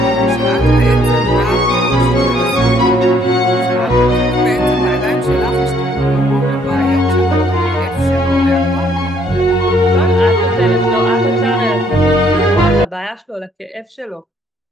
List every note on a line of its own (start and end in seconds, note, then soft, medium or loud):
0.00 0.36 A#1 soft
0.00 0.53 A#2 soft
0.00 0.16 G3 soft
0.00 0.16 C#4 soft
0.00 0.16 G4 soft
0.00 0.16 C#5 soft
0.00 0.27 A#5 medium
0.17 0.37 G3 soft
0.17 0.37 C#4 soft
0.17 0.38 G4 soft
0.17 0.37 C#5 soft
0.29 0.39 G#5 medium
0.38 0.60 G3 soft
0.38 0.60 C#4 soft
0.38 0.60 G4 soft
0.38 0.60 C#5 soft
0.38 0.60 G5 medium
0.59 1.01 B1 soft
0.59 1.18 B2 soft
0.59 0.82 D#3 soft
0.59 0.82 D#4 soft
0.59 0.83 G#4 soft
0.59 0.83 B4 soft
0.59 1.03 G#5 medium
0.83 1.03 D#3 soft
0.83 1.03 D#4 soft
0.83 1.04 G#4 soft
0.83 1.04 B4 soft
1.03 1.26 D#3 soft
1.03 1.25 D#4 soft
1.03 1.26 G#4 soft
1.03 1.25 B4 soft
1.03 1.25 A#5 medium
1.25 1.66 B1 soft
1.25 1.84 B2 soft
1.25 1.47 F#3 soft
1.25 1.47 D#4 soft
1.25 1.46 G#4 soft
1.25 1.46 B4 soft
1.25 1.48 B5 medium
1.47 1.68 F#3 soft
1.47 1.68 D#4 soft
1.47 1.67 G#4 soft
1.47 1.68 B4 soft
1.47 1.69 C#6 medium
1.69 1.91 F#3 soft
1.69 1.91 D#4 soft
1.69 1.89 G#4 soft
1.69 1.91 B4 soft
1.69 1.92 D#6 medium
1.90 2.32 B1 soft
1.90 2.49 B2 soft
1.90 2.11 F3 soft
1.90 2.11 C#4 soft
1.90 2.12 G#4 soft
1.90 2.11 C#5 soft
1.90 2.14 B5 medium
2.12 2.34 F3 soft
2.12 2.34 C#4 soft
2.12 2.33 G#4 soft
2.12 2.33 C#5 soft
2.12 2.35 C#6 medium
2.34 2.56 F3 soft
2.34 2.56 C#4 soft
2.34 2.56 G#4 soft
2.34 2.54 C#5 soft
2.34 2.57 D#6 medium
2.55 2.97 A#1 soft
2.55 3.14 A#2 soft
2.55 2.77 F#3 soft
2.55 2.77 C#4 soft
2.55 2.76 F#4 soft
2.55 2.76 C#5 soft
2.55 2.79 C#6 medium
2.77 2.98 F#3 soft
2.77 2.98 C#4 soft
2.77 2.98 F#4 soft
2.77 2.98 C#5 soft
2.77 2.88 B5 medium
2.99 3.21 F#3 soft
2.99 3.21 C#4 soft
2.99 3.21 F#4 soft
2.99 3.21 C#5 soft
2.99 3.09 A#5 medium
3.22 3.81 A#2 soft
3.22 3.43 F#3 soft
3.22 3.43 C#4 soft
3.22 3.44 F#4 soft
3.22 3.44 C#5 soft
3.22 3.66 F#5 medium
3.44 3.65 F#3 soft
3.44 3.65 C#4 soft
3.44 3.67 F#4 soft
3.44 3.66 C#5 soft
3.66 3.88 F#3 soft
3.66 3.88 C#4 soft
3.66 3.87 F#4 soft
3.66 3.89 C#5 soft
3.88 4.31 B1 soft
3.88 4.48 B2 soft
3.88 4.10 F#3 soft
3.88 4.10 D#4 soft
3.88 4.10 F#4 soft
3.88 4.09 B4 medium
3.88 4.10 B4 soft
4.10 4.32 F#3 soft
4.10 4.33 D#4 soft
4.10 4.32 F#4 soft
4.10 4.32 B4 soft
4.10 4.33 D#5 medium
4.33 4.55 F#3 soft
4.33 4.55 D#4 soft
4.33 4.56 F#4 soft
4.33 4.56 B4 soft
4.33 4.41 F#5 medium
4.56 4.99 C2 soft
4.56 5.17 C3 soft
4.56 4.78 F#3 soft
4.56 4.78 D#4 soft
4.56 4.78 F#4 soft
4.56 4.78 D#5 soft
4.56 5.01 A5 medium
4.79 5.00 F#3 soft
4.79 5.01 D#4 soft
4.79 5.00 F#4 soft
4.79 5.00 D#5 soft
5.01 5.23 F#3 soft
5.01 5.25 D#4 soft
5.01 5.24 F#4 soft
5.01 5.24 D#5 soft
5.01 5.10 G#5 soft
5.24 5.69 C#2 soft
5.24 5.87 C#3 soft
5.24 5.47 F#3 soft
5.24 5.47 C#4 soft
5.24 5.48 F#4 soft
5.24 5.47 A#4 soft
5.24 5.94 F#5 soft
5.48 5.71 F#3 soft
5.48 5.71 C#4 soft
5.48 5.70 F#4 soft
5.48 5.71 A#4 soft
5.71 5.95 F#3 soft
5.71 5.94 C#4 soft
5.71 5.95 F#4 soft
5.71 5.95 A#4 soft
5.95 6.38 C#2 soft
5.95 6.57 C#3 soft
5.95 6.16 G#3 soft
5.95 6.17 C#4 soft
5.95 6.17 F4 soft
6.18 6.40 G#3 soft
6.18 6.40 C#4 soft
6.18 6.41 G#4 soft
6.41 6.64 G#3 soft
6.41 6.63 C#4 soft
6.41 6.50 B4 soft
6.63 7.06 F#1 soft
6.63 7.93 F#2 soft
6.63 7.06 C#4 soft
6.63 7.92 A#4 soft
6.63 6.74 C#5 soft
6.63 7.93 F#5 soft
6.76 6.87 F#5 soft
6.85 6.97 A#5 soft
6.97 7.09 C#6 soft
7.08 7.17 F#4 soft
7.08 7.20 A#5 soft
7.19 7.30 F#5 soft
7.30 7.39 D#4 soft
7.30 7.42 C#5 soft
7.41 7.53 F#5 soft
7.52 7.74 F4 soft
7.52 7.64 A#5 soft
7.65 7.75 C#6 soft
7.74 7.82 D#4 soft
7.74 7.86 A#5 soft
7.85 7.96 F#5 soft
7.96 8.37 F1 soft
7.96 9.25 F2 soft
7.96 9.04 C#4 medium
7.96 8.62 C#5 soft
7.96 9.25 G#5 soft
8.08 8.19 F5 soft
8.19 8.30 G#5 soft
8.30 8.41 C#6 soft
8.41 8.52 G#5 soft
8.51 8.62 F5 soft
8.63 8.74 C#5 soft
8.74 8.85 F5 soft
8.84 8.95 G#5 soft
8.96 9.07 C#6 soft
9.05 9.17 G#5 soft
9.17 9.28 F5 soft
9.27 9.69 F#1 soft
9.27 10.59 F#2 soft
9.27 9.69 F#4 soft
9.27 11.90 A#4 soft
9.27 9.38 C#5 soft
9.27 11.87 F#5 soft
9.38 9.49 F#5 soft
9.49 9.60 A#5 soft
9.59 9.71 C#6 soft
9.71 9.94 A#4 medium
9.71 9.83 A#5 soft
9.83 9.94 F#5 soft
9.93 10.15 F#4 medium
9.93 10.05 C#5 soft
10.05 10.16 F#5 soft
10.15 10.37 A#4 medium
10.15 10.27 A#5 soft
10.27 10.38 C#6 soft
10.37 10.59 G#4 medium
10.37 10.49 A#5 soft
10.49 10.60 F#5 soft
10.59 11.00 A#1 soft
10.59 11.89 A#2 soft
10.59 11.67 F#4 medium
10.59 10.69 C#5 soft
10.70 10.81 F#5 soft
10.83 10.93 A#5 soft
10.93 11.04 C#6 soft
11.04 11.15 A#5 soft
11.14 11.25 F#5 soft
11.26 11.37 C#5 soft
11.34 11.46 F#5 soft
11.47 11.58 A#5 soft
11.57 11.69 C#6 soft
11.69 11.80 A#5 soft
11.80 11.91 F#5 soft
11.91 12.32 F#1 soft
11.91 12.53 F#2 medium
11.91 12.32 D#4 medium
11.91 12.53 A#4 medium
11.91 12.53 D#5 medium
11.91 12.53 F#5 medium
12.35 12.57 G#4 medium
12.57 12.85 G#1 medium
12.57 12.85 G#2 soft
12.57 12.65 F4 medium
12.57 12.85 B4 medium
12.57 12.85 D#5 medium
12.57 12.85 F5 soft
12.79 12.85 F#4 medium